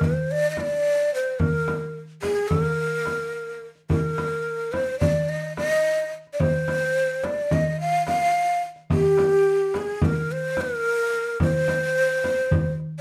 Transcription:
0.01 0.33 C5 medium
0.01 darbuka dum medium
0.01 frame drum medium
0.30 0.49 D5 medium
0.30 darbuka ka soft
0.50 0.62 D#5 medium
0.57 1.14 D5 loud
0.57 darbuka tek medium
0.57 frame drum medium
0.72 darbuka ka soft
1.13 1.41 C5 medium
1.13 darbuka ka soft
1.26 darbuka ka soft
1.39 1.95 A#4 medium
1.39 frame drum medium
1.39 darbuka dum medium
1.68 darbuka tek medium
1.68 frame drum medium
2.22 2.50 G#4 medium
2.22 darbuka tek medium
2.22 frame drum medium
2.48 2.61 A4 medium
2.48 frame drum medium
2.48 darbuka dum medium
2.61 3.61 A#4 medium
3.06 darbuka tek medium
3.06 frame drum medium
3.62 darbuka ka soft
3.75 darbuka ka soft
3.90 4.74 A#4 medium
3.90 darbuka dum medium
3.90 frame drum medium
4.18 darbuka tek medium
4.18 frame drum medium
4.72 4.99 C5 medium
4.72 darbuka tek medium
4.72 frame drum medium
5.00 5.30 D5 medium
5.00 frame drum medium
5.00 darbuka dum medium
5.29 5.57 D#5 medium
5.29 darbuka ka soft
5.57 6.09 D#5 medium
5.57 darbuka tek medium
5.57 frame drum medium
5.72 darbuka ka soft
6.13 darbuka ka soft
6.27 darbuka ka soft
6.33 6.42 D5 medium
6.40 7.25 C5 medium
6.40 darbuka dum medium
6.40 frame drum medium
6.68 darbuka tek medium
6.68 frame drum medium
7.23 7.54 D5 medium
7.23 darbuka tek medium
7.23 frame drum medium
7.51 7.80 D#5 medium
7.51 darbuka dum medium
7.51 frame drum medium
7.79 8.06 F5 medium
7.79 darbuka ka soft
8.07 8.58 F5 medium
8.07 darbuka tek medium
8.07 frame drum medium
8.21 darbuka ka soft
8.63 darbuka ka soft
8.76 darbuka ka soft
8.90 9.78 G4 medium
8.90 darbuka dum medium
8.90 frame drum medium
9.17 darbuka tek medium
9.17 frame drum medium
9.74 10.07 G#4 medium
9.74 darbuka tek medium
9.74 frame drum medium
10.02 10.33 A#4 medium
10.02 frame drum medium
10.02 darbuka dum medium
10.32 10.63 C5 medium
10.57 darbuka tek medium
10.57 frame drum medium
10.61 11.41 A#4 loud
10.71 darbuka ka soft
11.13 darbuka ka soft
11.27 darbuka ka soft
11.40 12.69 C5 loud
11.40 frame drum medium
11.40 darbuka dum medium
11.68 darbuka tek medium
11.68 frame drum medium
12.24 darbuka tek medium
12.24 frame drum medium
12.51 darbuka dum medium
12.51 frame drum medium
12.79 darbuka ka soft

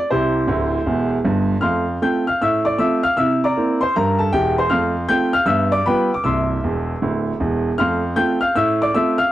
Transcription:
0.10 0.43 C2 medium
0.10 0.44 C3 medium
0.10 1.22 E4 medium
0.10 1.22 G4 soft
0.10 1.08 C5 medium
0.47 0.77 D1 medium
0.47 0.77 D2 medium
0.86 1.15 E1 medium
0.86 1.16 E2 medium
1.25 1.54 G1 medium
1.25 1.54 G2 medium
1.61 1.95 F2 soft
1.61 1.85 A3 soft
1.61 1.99 F5 soft
1.61 1.99 C6 medium
1.61 1.95 F6 medium
2.02 2.23 A3 soft
2.02 2.23 C4 soft
2.02 2.24 F4 soft
2.02 2.26 G5 soft
2.02 2.23 G6 medium
2.27 2.41 F5 soft
2.27 2.39 F6 medium
2.42 2.74 A2 medium
2.42 2.65 E5 medium
2.42 2.62 E6 medium
2.65 2.79 D5 medium
2.65 2.77 D6 medium
2.79 3.00 A3 soft
2.79 3.00 C4 soft
2.79 3.01 F4 soft
2.79 3.02 E5 medium
2.79 3.00 E6 medium
3.03 3.16 F5 medium
3.03 3.15 F6 medium
3.17 3.50 C3 medium
3.17 3.40 E4 soft
3.17 3.41 E5 medium
3.17 3.38 E6 medium
3.44 3.80 D5 soft
3.44 3.79 A#5 medium
3.44 3.76 D6 medium
3.56 3.77 A#3 soft
3.56 3.78 C4 soft
3.56 3.79 E4 soft
3.81 3.95 C5 soft
3.81 3.93 C6 medium
3.96 4.29 G2 medium
3.96 4.19 A#4 medium
3.96 4.16 A#5 medium
4.19 4.33 A4 soft
4.19 4.31 A5 medium
4.33 4.64 E1 medium
4.33 4.64 E2 medium
4.33 4.57 G4 medium
4.33 4.54 G5 medium
4.58 4.71 C5 medium
4.58 4.69 C6 medium
4.70 5.04 F2 medium
4.70 4.93 A3 soft
4.70 5.07 F5 medium
4.70 5.07 C6 medium
4.70 5.03 F6 medium
5.09 5.31 A3 soft
5.09 5.31 C4 soft
5.09 5.31 F4 soft
5.09 5.33 G5 medium
5.09 5.30 G6 medium
5.33 5.48 F5 medium
5.33 5.46 F6 medium
5.46 5.80 G2 medium
5.46 5.70 B3 soft
5.46 5.71 E5 medium
5.46 5.68 E6 medium
5.72 5.85 D5 medium
5.72 5.84 D6 medium
5.86 6.08 G3 soft
5.86 6.08 B3 soft
5.86 6.09 F4 soft
5.86 6.11 B4 soft
5.86 6.11 G5 medium
5.86 6.08 B5 medium
6.14 6.25 D6 medium
6.24 6.55 C1 soft
6.24 6.56 C2 soft
6.24 7.37 E5 soft
6.24 7.37 C6 soft
6.24 7.23 E6 medium
6.64 6.93 E1 soft
6.64 6.93 E2 soft
7.02 7.31 D1 soft
7.02 7.31 D2 medium
7.40 7.69 E1 medium
7.40 7.69 E2 medium
7.78 8.12 F2 medium
7.78 8.01 A3 soft
7.78 8.15 F5 medium
7.78 8.15 C6 soft
7.78 8.11 F6 medium
8.16 8.38 A3 soft
8.16 8.38 C4 soft
8.16 8.38 F4 soft
8.16 8.40 G5 soft
8.16 8.38 G6 medium
8.41 8.55 F5 medium
8.41 8.53 F6 medium
8.56 8.89 A2 medium
8.56 8.79 E5 medium
8.56 8.77 E6 medium
8.82 8.95 D5 medium
8.82 8.93 D6 medium
8.94 9.16 A3 soft
8.94 9.16 C4 soft
8.94 9.17 F4 soft
8.94 9.18 E5 medium
8.94 9.15 E6 medium
9.18 9.31 F5 medium
9.18 9.30 F6 medium

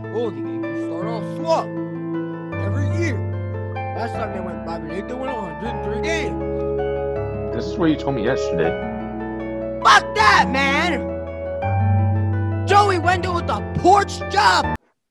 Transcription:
0.00 2.55 A2 medium
0.00 1.19 A3 medium
0.00 0.23 E4 medium
0.00 0.81 A4 medium
0.00 2.55 E5 medium
0.24 0.62 E4 medium
0.44 1.94 C4 medium
0.63 1.38 E4 medium
0.63 1.28 D5 medium
0.82 1.57 A4 soft
1.01 2.55 E3 medium
1.01 3.32 C5 medium
1.20 2.70 A3 medium
1.39 1.75 E4 medium
1.58 2.32 A4 medium
1.76 2.12 E4 medium
1.95 5.67 C4 medium
2.13 2.55 E4 medium
2.13 2.55 B4 medium
2.33 3.11 A4 medium
2.52 4.18 G2 medium
2.52 4.88 D5 medium
2.72 4.32 A3 medium
2.90 4.17 F4 medium
3.12 3.53 A4 medium
3.33 3.74 C5 medium
3.54 3.94 A4 medium
3.75 5.67 C5 medium
3.75 5.68 G5 medium
3.96 4.68 A4 medium
4.14 5.67 C2 medium
4.14 7.14 E5 medium
4.33 5.67 A3 medium
4.51 6.02 E4 medium
4.69 5.07 A4 medium
4.89 5.26 D5 medium
5.09 5.45 A4 medium
5.27 5.68 D5 medium
5.27 5.68 A5 medium
5.46 5.68 A4 soft
5.65 8.66 C#2 medium
5.65 8.66 G#5 medium
5.84 7.32 G#3 medium
6.03 7.50 E4 medium
6.22 6.58 G#4 medium
6.40 6.77 C#5 medium
6.59 6.95 G#4 medium
6.78 7.88 C#5 medium
6.78 7.41 F#5 medium
6.96 7.69 G#4 soft
7.16 8.66 G#2 soft
7.16 9.60 E5 medium
7.33 8.66 G#3 soft
7.51 8.99 E4 medium
7.70 8.07 G#4 medium
7.89 8.26 C#5 medium
8.08 8.44 G#4 medium
8.26 9.38 C#5 medium
8.26 8.66 D#5 medium
8.45 8.66 G#4 medium
8.63 10.22 B1 medium
8.63 11.65 F#5 medium
8.82 10.22 A3 medium
9.00 10.53 E4 medium
9.20 10.00 A4 medium
9.40 9.80 C#5 medium
9.61 11.07 E5 medium
9.81 10.89 C#5 medium
9.81 13.06 B5 medium
10.01 10.22 A4 medium
10.18 11.64 E2 medium
10.18 11.64 G#5 medium
10.38 11.65 F#3 medium
10.55 11.97 E4 medium
10.72 11.44 F#4 medium
10.91 11.26 C#5 medium
11.09 12.50 E5 medium
11.27 11.65 C#5 medium
11.45 11.65 F#4 medium
11.62 13.06 G2 medium
11.62 14.76 G5 medium
11.80 13.20 A3 medium
11.98 13.06 E4 medium
12.15 12.85 A4 medium
12.33 12.68 B4 medium
12.52 13.02 E5 medium
12.69 13.06 B4 medium
12.69 13.29 F#5 medium
12.86 13.58 A4 medium
13.03 14.67 F2 medium
13.03 14.76 E5 medium
13.22 14.67 A3 medium
13.40 13.77 G4 medium
13.59 14.42 A4 medium
13.78 14.19 G4 medium
13.99 14.66 D4 medium
14.20 14.76 G4 medium
14.20 14.67 D5 medium
14.43 14.67 A4 medium
14.63 14.76 D#2 medium
14.63 14.76 A5 loud

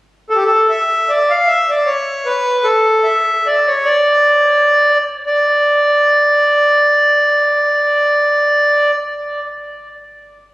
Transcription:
0.30 0.38 A4 medium
0.36 0.44 G4 medium
0.45 0.71 A4 medium
0.69 1.11 E5 medium
1.09 1.32 D5 medium
1.30 1.50 F5 medium
1.47 1.70 E5 medium
1.70 1.89 D5 medium
1.86 2.28 C#5 medium
2.26 2.68 B4 medium
2.64 3.07 A4 medium
3.04 3.47 E5 medium
3.46 3.70 D5 medium
3.68 3.89 C#5 medium
3.86 4.98 D5 loud
5.27 8.91 D5 medium

